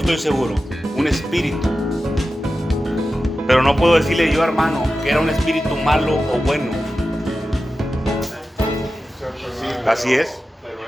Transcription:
Already playing: F#3 B3 D4 E4 G#4
0.03 muted clean electric guitar stroke, kick, snare
0.18 muted clean electric guitar stroke, closed hi-hat
0.30 B1 G#3 D4 F#4 B4, open hi-hat
0.44 G#3 D4 F#4 B4, snare, closed hi-hat
0.57 kick, closed hi-hat
0.71 E2, muted clean electric guitar stroke, closed hi-hat
0.84 G#3 D4 F#4 B4, open hi-hat
0.98 F#2, muted clean electric guitar stroke, closed hi-hat
1.11 E2, muted clean electric guitar stroke, kick, snare
1.24 G#3 D4 F#4 B4, closed hi-hat
1.37 G#1 F#3 B3 D4 E4 G#4, muted clean electric guitar stroke, open hi-hat
1.51 G#1, muted clean electric guitar stroke, closed hi-hat
1.62 A1 G#3 A3 B3 C#4 E4 G#4 B4, kick, closed hi-hat
1.78 muted clean electric guitar stroke, closed hi-hat
1.91 muted clean electric guitar stroke, open hi-hat
2.04 F#1 G#3 C#4 E4 C#5, closed hi-hat
2.17 muted clean electric guitar stroke, kick, snare
2.31 muted clean electric guitar stroke, closed hi-hat
2.44 G#1 G#3 C#4 E4 B4, open hi-hat
2.58 G#3 C#4 E4 B4, closed hi-hat
2.69 F#1 A3 B3 C#4 E4 G#4, kick, closed hi-hat
2.85 A1, muted clean electric guitar stroke, closed hi-hat
2.97 A3 E4 G#4 B4, open hi-hat
3.12 E1, closed hi-hat
3.24 muted clean electric guitar stroke, kick, high tom
3.38 A3 E4 G#4 B4
3.51 F1, mid tom
3.65 muted clean electric guitar stroke, floor tom
3.77 F#1 F#3 A3 C#4 E4 F#4 G#4 C#5 E5, kick, closed hi-hat
3.86 G#4
3.92 muted clean electric guitar stroke, closed hi-hat
4.04 A3 E4 G#4 C#5, open hi-hat
4.18 A1 A3 E4 G#4 E5, closed hi-hat
4.31 muted clean electric guitar stroke, kick, snare
4.45 A3 E4 G#4 E5, closed hi-hat
4.57 C#2 A3 E4 G#4 E5, open hi-hat
4.72 muted clean electric guitar stroke, snare, closed hi-hat
4.85 A1, muted clean electric guitar stroke, kick, closed hi-hat
4.99 muted clean electric guitar stroke, closed hi-hat
5.11 E1 A3 E4 G#4 C#5, open hi-hat
5.26 A3 G#4 C#5, closed hi-hat
5.39 kick, snare
5.53 muted clean electric guitar stroke, closed hi-hat
5.65 F1 A3 E4 G#4 C#5, open hi-hat
5.79 A3 E4 G#4 C#5, closed hi-hat
5.90 F#1 F#3 A3 C#4 E4 G#4 C#5, kick, closed hi-hat
6.06 muted clean electric guitar stroke, closed hi-hat
6.19 A3 E4 G#4 C#5, open hi-hat
6.32 C#2 A3 E4 G#4 E5, closed hi-hat
6.45 muted clean electric guitar stroke, kick, snare
6.59 A3 E4 G#4 E5, closed hi-hat
6.71 B1 A3 E4 G#4 E5, open hi-hat
6.86 muted clean electric guitar stroke, snare, closed hi-hat
6.98 A1, muted clean electric guitar stroke, kick, closed hi-hat
7.13 muted clean electric guitar stroke, closed hi-hat
7.25 B1 A3 E4 G#4 C#5, open hi-hat
7.41 A3 E4 G#4 C#5, closed hi-hat
7.53 B1, kick, snare
7.67 muted clean electric guitar stroke
7.79 F1 F#3 A3 C#4 E4 G#4 C#5, mid tom
7.93 A3 E4 G#4 C#5, floor tom
8.06 F#1 F#3 A3 C#4 E4 G#4 A4 C#5 E5, kick, snare
8.59 F#1 F#3 A3 C#4 E4 G#4 A4 C#5 E5, kick, crash

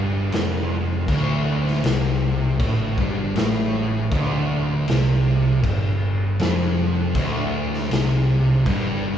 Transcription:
Already playing: G1 G2
0.32 F1 F2, snare, crash
1.08 D1 D2, kick, crash
1.67 snare
1.84 C2 C3, snare, crash
2.60 A1 A2, kick, crash
2.98 G1 G2, kick
3.36 A1 A2, snare, crash
4.11 D1 D2, kick, crash
4.88 C2 C3, snare, crash
5.63 G1 G2, kick, crash
6.39 F1 F2, snare, crash
7.15 D1 D2, kick, crash
7.74 snare
7.91 C2 C3, snare, crash
8.66 G1 G2, kick, crash

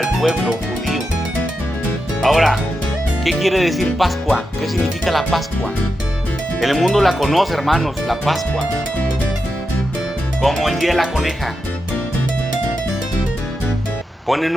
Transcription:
Already playing: C#3
0.03 G#5
0.11 B2 F#3 A3 D#4 F#4 B4 A5
0.28 G#5
0.36 A2 B2 F#3 A3 D#4 F#4 B4 F#5
0.52 E5
0.61 G#2 B2 F#3 A3 D#4 F#4 B4 D#5
0.74 A3 D#4 F#4 F#5, muted upright bass stroke
0.84 F#2 B2 F#3 A3 D#4 F#4 B4 A5
1.00 G5
1.09 E2 E3 G#3 B3 E4 G#4 G#5
1.25 F#5
1.33 D2 E3 G#3 B3 E4 G#4 E5
1.49 D#5
1.58 C#2 E3 G#3 B3 E4 G#4 D5
1.73 B3 E4 G#4 C#5
1.83 B1 E3 G#3 B3 E4 G#4 C5
1.98 D5
2.07 A1 C#3 E3 G#3 A3 C#4 E4 G#4 A4 C#5
2.23 E5
2.32 G#1 C#3 E3 G#3 A3 C#4 E4 G#4 A4 G#5
2.46 E5
2.57 A1 C#3 E3 G#3 A3 C#4 E4 G#4 A4 F#5
2.71 A3 C#4 G#4
2.82 C#2 C#3 E3 G#3 A3 C#4 E4 G#4 A4 C#5
2.97 E5
3.05 D2 D3 F3 B3 D4 A4 F5
3.30 F2 D3 F3 B3 D4 A4 D5
3.55 E2 D3 F3 B3 D4 A4
3.69 B3 D4 A4
3.79 D2 D3 F3 B3 D4 A4
4.04 E2 E3 G#3 B3 C#4 G#4 B4
4.28 A2 E3 G#3 B3 C#4 G#4 B4
4.53 G#2 E3 G#3 B3 C#4 G#4 B4
4.66 B3 C#4 G#4
4.77 F#2 E3 G#3 B3 C#4 G#4 B4 C#5
4.92 D#5
5.01 E2 C#3 E3 G#3 A3 C#4 E4 G#4 A4 E5
5.26 D2 C#3 E3 G#3 A3 C#4 E4 G#4 A4 C#5
5.41 muted upright bass stroke
5.51 C2 C3 G3 A#3 E4 G4
5.64 A#3 E4 G4, muted upright bass stroke
5.75 G1 C3 G3 A#3 E4 G4
5.99 F1 F3 C4 E4 A4 D5
6.24 C2 F3 C4 E4 A4
6.39 E5
6.49 A1 F3 C4 E4 A4
6.62 F5, muted upright bass stroke
6.73 C2 F3 C4 E4 A4 F5
6.88 E5
6.98 D2 D3 F3 C4 D4 A4
7.11 D5
7.22 F2 D3 F3 C4 D4 A4 C5
7.37 A4
7.47 G2 D3 F3 C4 D4 A4
7.72 A2 D3 F3 C4 D4 A4
7.86 muted upright bass stroke
7.96 A#2 D3 F3 A#3 D4 A4 D5
8.10 muted upright bass stroke
8.21 F2 D3 F3 A#3 D4 A4
8.35 E5
8.45 D2 D3 F3 A#3 D4 A4
8.61 F5
8.69 A#1 D3 F3 A#3 D4 A4
8.83 E5, muted upright bass stroke
8.94 C2 C3 G3 C4 E4 G4
9.11 C5
9.19 G1 C3 G3 C4 E4 G4 D5
9.36 E5
9.44 A#1 C3 G3 C4 E4 G4
9.57 muted upright bass stroke
9.68 C2 C3 G3 C4 E4 G4
9.92 A1 F3 C4 E4 A4 D5
10.06 muted upright bass stroke
10.17 C2 F3 C4 E4 A4
10.33 E5
10.41 D2 F3 C4 E4 A4
10.56 F5
10.66 E2 F3 C4 E4 A4
10.81 E5
10.89 F2 F3 C4 D4 A4
11.04 D5
11.14 D2 F3 C4 D4 A4 C5
11.29 A4
11.39 E2 F3 C4 D4 A4
11.64 F2 F3 C4 D4 A4
11.88 A#1 C3 F3 A#3 D4 A#4 D5
12.12 C2 C3 F3 A#3 D4 A#4
12.29 E5
12.37 D2 C3 F3 A#3 D4 A#4
12.53 F5
12.62 A#1 C3 F3 A#3 D4 A#4
12.78 E5
12.86 G1 C3 G3 C4 E4 G4 D5
13.02 C5
13.11 F1 C3 G3 C4 E4 G4
13.26 A#4
13.35 E1 E3 B3 D4 G#4 B4
13.49 muted upright bass stroke
13.60 G#1 E3 B3 D4 G#4 B4
13.84 A1 C#3 E3 G#3 A3 C#4 E4 G#4 A4 E5

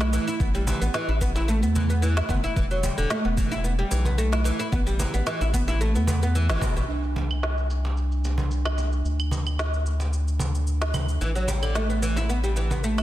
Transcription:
Already playing: B1
0.00 E4, snare, cabasa
0.13 E3, cajon slap, cabasa
0.27 E4, cabasa
0.40 A1 B3, kick, cabasa
0.55 G3, cabasa
0.67 E3, cajon bass, cajon slap, cabasa
0.81 A1 B3, cabasa
0.94 E3, snare, cabasa
1.08 A1 E4
1.21 B3, kick, cajon slap, cabasa
1.36 E4, cajon slap, cabasa
1.48 A3, cabasa
1.62 E2 B3, cabasa
1.75 E3, cajon bass, cabasa
1.90 B3, cabasa
2.02 E3, cabasa
2.17 E4, snare, cabasa
2.29 G1 B3, cajon bass, kick, cajon slap, cabasa
2.44 E4, cabasa
2.56 E1 E3, kick, cabasa
2.71 F#3, cabasa
2.83 G3, cajon bass, cajon slap, cabasa
2.98 E1 D3, cabasa
3.10 A3, snare, cabasa
3.25 E1 B3
3.37 E3, kick, cajon slap, cabasa
3.51 E4, cajon slap, cabasa
3.64 B3, cabasa
3.79 G3
3.91 B1 E3, cajon slap, cabasa
4.05 B3, cajon bass, cabasa
4.18 A3, cabasa
4.32 E4, snare, cabasa
4.44 E3, cajon slap, cabasa
4.59 E4, cabasa
4.72 A1 B3, kick, cabasa
4.87 G3, cabasa
4.99 E3, cajon bass, cajon slap, cabasa
5.14 A1 B3, cabasa
5.27 E3, snare, cabasa
5.41 A1 E4, cabasa
5.54 B3, kick, cajon slap, cabasa
5.68 E4, cajon slap, cabasa
5.81 A3, cabasa
5.95 E2 B3, cabasa
6.07 B3, cajon bass, cabasa
6.23 B3, cabasa
6.35 E3, cabasa
6.49 G1 E3, snare, cabasa
6.61 B2, cajon bass, kick, cajon slap, cabasa
6.76 A1 B2, cabasa
6.88 C2 D4, cabasa
7.04 cabasa
7.16 cajon bass, cajon slap, cabasa
7.31 cabasa, claves
7.43 snare, cabasa
7.58 cabasa
7.70 cajon slap, cabasa
7.84 cajon slap, cabasa
7.97 cabasa
8.12 cabasa
8.24 cajon slap, cabasa
8.38 cajon bass, cabasa
8.51 cabasa
8.65 snare, cabasa, claves
8.78 cajon slap, cabasa
8.92 cabasa
9.05 D2, cabasa
9.20 cabasa, claves
9.31 cajon bass, cajon slap, cabasa
9.47 cabasa, claves
9.59 snare, cabasa
9.74 cabasa
9.86 cajon slap, cabasa
10.00 cajon slap, cabasa
10.13 cabasa
10.28 cabasa
10.39 cajon bass, cabasa
10.55 cabasa
10.67 cabasa
10.82 snare, cabasa
10.94 cajon bass, cajon slap, cabasa, claves
11.09 cabasa
11.21 A1 E3, cabasa
11.35 F#3, cabasa
11.48 G3, cajon bass, cajon slap, cabasa
11.63 D3, cabasa, claves
11.75 A3, snare, cabasa
11.90 B3, cabasa
12.02 E3, cajon slap, cabasa
12.16 E4, cajon slap, cabasa
12.29 B3, cabasa
12.44 G3, cabasa
12.56 E3, cajon slap, cabasa
12.71 B3, cajon bass, cabasa
12.84 A3, cabasa
12.98 E4, snare, cabasa, claves

